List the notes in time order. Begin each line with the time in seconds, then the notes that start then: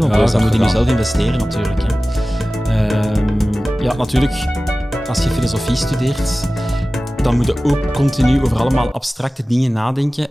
Already playing: D2 A4 D5
0.02 closed hi-hat
0.13 D2 D4 F#4 B4 D5 F#5, kick, closed hi-hat, high conga
0.28 high conga
0.38 D2 D5 F#5, closed hi-hat
0.53 D4 F#4 B4, closed hi-hat, high conga
0.64 D5 F#5, kick, closed hi-hat
0.78 D2
0.88 D4 F#4 B4 C#5 E5, cross-stick, closed hi-hat, low conga
0.96 E5
1.03 E5, closed hi-hat
1.11 E2 E4 G4 E5, kick, closed hi-hat
1.15 B4 E5
1.27 E5, cross-stick
1.34 E5
1.40 E2 E5, closed hi-hat, low conga
1.50 G4 E5, closed hi-hat
1.54 E4 B4 E5
1.63 E5, kick, cross-stick, closed hi-hat, low conga
1.71 E5
1.77 B1 E4 G4 B4 E5
1.86 E5, cross-stick, closed hi-hat
1.92 E5, low conga
2.00 E5, closed hi-hat
2.08 E5
2.15 A1 C#4 E4 A4 E5, kick, closed hi-hat
2.21 E5
2.29 E5, high conga
2.34 E5
2.40 A1 E5, cross-stick, closed hi-hat
2.50 C#4 E4 A4 E5, closed hi-hat
2.55 E5, high conga
2.65 E5, kick, closed hi-hat, high conga
2.79 A2, high conga
2.90 C#4 E4 A4, cross-stick, closed hi-hat, low conga
3.03 closed hi-hat, low conga
3.15 D2 D4 F#4 A4, kick, closed hi-hat
3.29 cross-stick
3.40 D2, closed hi-hat, low conga
3.54 D4 F#4 A4, closed hi-hat
3.65 A4 D5, kick, cross-stick, closed hi-hat
3.79 D2 D4 F#4 A4
3.91 cross-stick, closed hi-hat, low conga
4.05 closed hi-hat
4.16 D2 D4 F#4 B4 D5 F#5, kick, closed hi-hat, high conga
4.24 F#5
4.31 F#5, high conga
4.40 D2 F#5, closed hi-hat
4.48 F#5
4.55 D4 F#4 B4 F#5, closed hi-hat, high conga
4.67 D5 F#5, kick, closed hi-hat
4.80 D3
4.92 D4 F#4 B4 C#5 E5, cross-stick, closed hi-hat, low conga
5.02 E5, closed hi-hat
5.10 E5
5.16 E2 E4 G4 B4 E5, kick, closed hi-hat
5.24 E5
5.31 E5, cross-stick
5.37 E5
5.43 E2 E5, closed hi-hat, low conga
5.53 E5, closed hi-hat
5.57 E4 G4 A4
5.61 E5
5.67 E5, kick, cross-stick, closed hi-hat
5.75 E5
5.81 A#1 E4 G4 B4 E5
5.90 E5, cross-stick, closed hi-hat
5.98 E5
6.06 E5, closed hi-hat
6.12 E5
6.18 A1 C#4 E4 A4 E5, kick, closed hi-hat, high conga
6.27 E5, high conga
6.35 E5
6.42 A1 E5, closed hi-hat
6.50 E5
6.56 C#4 E4 A4 E5, closed hi-hat, high conga
6.65 E5, kick, closed hi-hat
6.73 E5
6.82 A2
6.94 C#4 E4 A4, cross-stick, closed hi-hat, low conga
7.07 closed hi-hat
7.18 D2 D4 F#4 A4, kick, closed hi-hat
7.32 cross-stick
7.44 D2, closed hi-hat, low conga
7.56 D4 F#4 A4, closed hi-hat
7.70 A4 D5, kick, cross-stick, closed hi-hat
7.81 D2 D4 F#4 A4 D5
7.88 D5
7.95 D5, cross-stick, closed hi-hat, low conga
8.04 D5
8.09 D5, closed hi-hat
8.20 D2 D4 F#4 B4 D5, kick, closed hi-hat, high conga
8.24 F#5
8.34 high conga
8.45 D2, closed hi-hat
8.58 D4 F#4 B4, closed hi-hat, high conga
8.71 B4 D5, kick, closed hi-hat
8.84 D2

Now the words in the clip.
Of Ja, je dat moet in gegaan? jezelf investeren natuurlijk. Hè. Ehm, ja, natuurlijk, als je filosofie studeert, dan moet je ook continu over allemaal abstracte dingen nadenken.